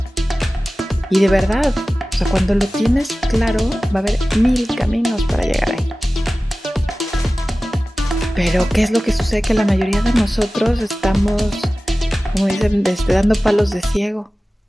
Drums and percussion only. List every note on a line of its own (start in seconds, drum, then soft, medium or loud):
0.06 closed hi-hat soft
0.17 closed hi-hat loud
0.17 closed hi-hat medium
0.17 ride medium
0.17 shekere loud
0.30 closed hi-hat soft
0.30 percussion blips medium
0.30 shekere medium
0.41 kick loud
0.41 snare loud
0.41 clap loud
0.41 closed hi-hat medium
0.41 shekere soft
0.55 percussion blips soft
0.66 closed hi-hat medium
0.66 closed hi-hat loud
0.66 ride medium
0.66 shekere loud
0.79 snare soft
0.79 percussion blips medium
0.79 shekere medium
0.90 kick loud
0.90 closed hi-hat medium
0.90 shekere soft
1.04 percussion blips soft
1.15 closed hi-hat loud
1.15 closed hi-hat medium
1.15 ride medium
1.15 shekere loud
1.27 shekere medium
1.39 kick loud
1.39 snare loud
1.39 closed hi-hat medium
1.39 percussion blips medium
1.39 shekere soft
1.52 closed hi-hat soft
1.63 closed hi-hat medium
1.63 ride medium
1.63 percussion blips soft
1.63 shekere medium
1.76 snare medium
1.76 percussion blips medium
1.76 shekere soft
1.87 kick loud
1.87 closed hi-hat medium
1.87 shekere soft
2.01 percussion blips medium
2.12 closed hi-hat medium
2.12 ride medium
2.12 shekere medium
2.25 snare medium
2.25 percussion blips soft
2.25 shekere soft
2.36 kick loud
2.36 snare loud
2.36 clap loud
2.36 closed hi-hat loud
2.36 shekere soft
2.61 closed hi-hat medium
2.61 open hi-hat medium
2.61 ride medium
2.61 percussion blips medium
2.61 shekere loud
2.74 closed hi-hat soft
2.74 shekere soft
2.85 kick loud
2.85 closed hi-hat medium
2.85 percussion blips soft
2.85 shekere soft
2.99 snare medium
3.09 closed hi-hat medium
3.09 ride medium
3.09 shekere medium
3.23 percussion blips medium
3.23 shekere soft
3.34 kick loud
3.34 snare loud
3.34 closed hi-hat medium
3.34 shekere soft
3.47 snare medium
3.47 closed hi-hat soft
3.47 percussion blips soft
3.58 kick medium
3.58 closed hi-hat medium
3.58 ride medium
3.58 percussion blips medium
3.58 shekere medium
3.72 ride soft
3.72 percussion blips medium
3.72 shekere medium
3.83 kick loud
3.83 closed hi-hat medium
3.83 percussion blips medium
3.83 shekere soft
3.96 closed hi-hat soft
4.07 closed hi-hat medium
4.07 ride medium
4.07 percussion blips soft
4.07 shekere medium
4.21 shekere medium
4.31 kick loud
4.31 snare loud
4.31 clap loud
4.31 closed hi-hat loud
4.31 shekere soft
4.45 percussion blips medium
4.56 closed hi-hat medium
4.56 ride medium
4.56 shekere medium
4.69 snare soft
4.69 percussion blips medium
4.69 percussion blips soft
4.69 shekere soft
4.80 kick loud
4.80 closed hi-hat medium
4.80 shekere soft
5.05 closed hi-hat medium
5.05 ride medium
5.05 percussion blips medium
5.05 shekere medium
5.18 shekere medium
5.29 kick loud
5.29 snare loud
5.29 closed hi-hat medium
5.29 percussion blips soft
5.29 shekere soft
5.43 closed hi-hat soft
5.54 closed hi-hat medium
5.54 ride medium
5.54 shekere medium
5.67 snare medium
5.67 percussion blips medium
5.67 shekere medium
5.77 kick loud
5.77 closed hi-hat loud
5.77 shekere soft
5.91 percussion blips soft
6.02 closed hi-hat medium
6.02 ride medium
6.02 shekere medium
6.15 snare medium
6.15 shekere medium
6.27 kick loud
6.27 snare loud
6.27 clap loud
6.27 closed hi-hat medium
6.27 percussion blips medium
6.27 shekere soft
6.51 closed hi-hat medium
6.51 open hi-hat medium
6.51 ride medium
6.51 percussion blips soft
6.51 shekere medium
6.64 closed hi-hat soft
6.64 shekere soft
6.76 kick loud
6.76 closed hi-hat medium
6.76 shekere soft
6.89 snare medium
6.89 percussion blips medium
7.00 snare loud
7.00 closed hi-hat loud
7.00 closed hi-hat medium
7.00 ride medium
7.00 shekere medium
7.07 snare medium
7.07 closed hi-hat medium
7.13 snare medium
7.13 closed hi-hat medium
7.13 percussion blips soft
7.13 shekere medium
7.18 snare medium
7.18 closed hi-hat medium
7.24 kick loud
7.24 snare loud
7.24 closed hi-hat loud
7.24 shekere soft
7.38 snare medium
7.38 closed hi-hat soft
7.49 kick medium
7.49 closed hi-hat medium
7.49 ride medium
7.49 percussion blips medium
7.49 shekere medium
7.62 ride medium
7.62 percussion blips medium
7.62 shekere medium
7.73 kick loud
7.73 closed hi-hat medium
7.73 percussion blips soft
7.73 shekere soft
7.87 closed hi-hat soft
7.98 snare medium
7.98 closed hi-hat medium
7.98 ride medium
7.98 shekere medium
8.04 snare medium
8.04 closed hi-hat medium
8.10 snare medium
8.10 closed hi-hat medium
8.10 closed hi-hat soft
8.10 percussion blips medium
8.10 shekere soft
8.16 snare medium
8.16 closed hi-hat medium
8.21 kick loud
8.21 snare loud
8.21 clap loud
8.21 shekere soft
8.35 percussion blips soft
8.47 snare loud
8.47 closed hi-hat medium
8.47 ride medium
8.47 shekere medium
8.60 snare loud
8.60 closed hi-hat medium
8.60 percussion blips loud
8.60 shekere medium
8.70 kick loud
8.70 closed hi-hat medium
8.70 shekere soft
8.84 percussion blips soft
8.95 closed hi-hat loud
8.95 closed hi-hat medium
8.95 ride medium
8.95 shekere loud
9.08 shekere medium
9.20 kick loud
9.20 snare loud
9.20 closed hi-hat medium
9.20 percussion blips medium
9.20 shekere soft
9.33 closed hi-hat soft
9.44 closed hi-hat medium
9.44 ride medium
9.44 percussion blips soft
9.44 shekere medium
9.57 snare medium
9.57 percussion blips medium
9.57 shekere soft
9.68 kick loud
9.68 closed hi-hat medium
9.68 shekere soft
9.81 percussion blips medium
9.93 closed hi-hat medium
9.93 ride medium
9.93 shekere medium
10.06 snare medium
10.06 percussion blips soft
10.06 shekere medium
10.17 kick loud
10.17 snare loud
10.17 clap loud
10.17 closed hi-hat loud
10.17 shekere soft
10.41 closed hi-hat medium
10.41 open hi-hat medium
10.41 ride medium
10.41 percussion blips medium
10.41 shekere loud
10.55 closed hi-hat soft
10.55 shekere medium
10.66 kick loud
10.66 closed hi-hat loud
10.66 percussion blips soft
10.66 shekere soft
10.79 snare medium
10.90 closed hi-hat medium
10.90 closed hi-hat loud
10.90 ride medium
10.90 shekere loud
11.03 percussion blips medium
11.03 shekere medium
11.15 kick loud
11.15 snare loud
11.15 closed hi-hat medium
11.15 shekere soft
11.28 snare medium
11.28 closed hi-hat soft
11.28 percussion blips soft
11.38 kick medium
11.38 closed hi-hat loud
11.38 closed hi-hat medium
11.38 ride medium
11.38 percussion blips medium
11.38 shekere loud
11.52 ride medium
11.52 percussion blips medium
11.52 shekere medium
11.63 kick loud
11.63 closed hi-hat medium
11.63 percussion blips medium
11.63 shekere soft
11.77 closed hi-hat soft
11.88 closed hi-hat medium
11.88 ride medium
11.88 percussion blips soft
11.88 shekere loud
12.01 shekere medium
12.12 kick loud
12.12 snare loud
12.12 clap loud
12.12 closed hi-hat medium
12.12 shekere soft
12.25 percussion blips medium
12.37 closed hi-hat medium
12.37 ride medium
12.37 shekere loud
12.50 snare soft
12.50 percussion blips loud
12.50 percussion blips soft
12.50 shekere soft
12.61 kick loud
12.61 closed hi-hat medium
12.61 shekere soft
12.85 closed hi-hat loud
12.85 closed hi-hat medium
12.85 ride medium
12.85 percussion blips medium
12.85 shekere medium
12.98 shekere medium
13.10 kick loud
13.10 snare loud
13.10 closed hi-hat medium
13.10 percussion blips soft
13.10 shekere soft
13.23 closed hi-hat soft
13.34 closed hi-hat loud
13.34 closed hi-hat medium
13.34 ride medium
13.34 shekere loud
13.47 snare soft
13.47 percussion blips medium
13.47 shekere medium
13.59 kick loud
13.59 closed hi-hat medium
13.59 shekere soft
13.72 percussion blips soft
13.83 closed hi-hat medium
13.83 ride medium
13.83 shekere medium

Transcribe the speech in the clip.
Y de verdad, o sea, cuando lo tienes claro, va a haber mil caminos para llegar ahí. Pero, ¿qué es lo que sucede? Que la mayoría de nosotros estamos, como dicen, este, dando palos de ciego.